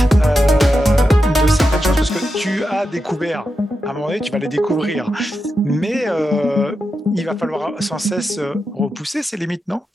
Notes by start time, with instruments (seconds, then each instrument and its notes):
0.11 synth arpeggio sound G#3, kick, closed hi-hat
0.24 synth arpeggio sound B3, closed hi-hat, mid tom
0.36 analog synth bass G#1, synth arpeggio sound G#4, snare, closed hi-hat, open hi-hat
0.48 synth arpeggio sound D#4, closed hi-hat
0.61 synth arpeggio sound G#3, kick, snare, closed hi-hat
0.73 synth arpeggio sound B3, closed hi-hat
0.85 analog synth bass G#1, synth arpeggio sound G#3, closed hi-hat, mid tom, open hi-hat
0.98 synth arpeggio sound B3, closed hi-hat
1.10 synth arpeggio sound G#4, kick, closed hi-hat
1.23 synth arpeggio sound D#4, closed hi-hat
1.35 analog synth bass G#1, synth arpeggio sound D#4, snare, closed hi-hat, open hi-hat
1.48 synth arpeggio sound D#4, closed hi-hat, mid tom
1.60 synth arpeggio sound A3, kick, snare, closed hi-hat, open hi-hat
1.72 synth arpeggio sound D#3, closed hi-hat
1.85 analog synth bass G#1, synth arpeggio sound F#3, closed hi-hat, open hi-hat
1.97 synth arpeggio sound D#4, closed hi-hat
2.09 synth arpeggio sound G#3, crash
2.22 synth arpeggio sound B3
2.34 synth arpeggio sound G#4
2.47 synth arpeggio sound D#4
2.59 synth arpeggio sound G#3
2.72 synth arpeggio sound B3
2.84 synth arpeggio sound G#3
2.96 synth arpeggio sound B3
3.09 synth arpeggio sound G#4
3.21 synth arpeggio sound D#4
3.34 synth arpeggio sound G#3
3.46 synth arpeggio sound B3
3.58 synth arpeggio sound G#3
3.71 synth arpeggio sound B3
3.83 synth arpeggio sound G#4
3.96 synth arpeggio sound D#4
4.08 synth arpeggio sound G#3
4.20 synth arpeggio sound B3
4.33 synth arpeggio sound G#3
4.45 synth arpeggio sound B3
4.58 synth arpeggio sound G#4
4.70 synth arpeggio sound D#4
4.82 synth arpeggio sound G#3
4.95 synth arpeggio sound B3
5.07 synth arpeggio sound G#3
5.20 synth arpeggio sound B3
5.32 synth arpeggio sound G#4
5.44 synth arpeggio sound D#4
5.57 synth arpeggio sound G#3
5.69 synth arpeggio sound B3
5.82 synth arpeggio sound G#3
5.94 synth arpeggio sound B3
6.06 synth arpeggio sound G#4
6.19 synth arpeggio sound D#4
6.31 synth arpeggio sound G#3
6.44 synth arpeggio sound B3
6.56 synth arpeggio sound G#3
6.68 synth arpeggio sound B3
6.81 synth arpeggio sound G#4
6.93 synth arpeggio sound D#4
7.05 synth arpeggio sound G#3
7.18 synth arpeggio sound B3
7.30 synth arpeggio sound G#3
7.43 synth arpeggio sound B3
7.55 synth arpeggio sound G#4
7.67 synth arpeggio sound D#4
7.80 synth arpeggio sound G#3
7.92 synth arpeggio sound B3
8.05 synth arpeggio sound G#3
8.17 synth arpeggio sound B3
8.30 synth arpeggio sound G#4
8.42 synth arpeggio sound D#4
8.54 synth arpeggio sound G#3
8.67 synth arpeggio sound B3
8.79 synth arpeggio sound G#3
8.91 synth arpeggio sound B3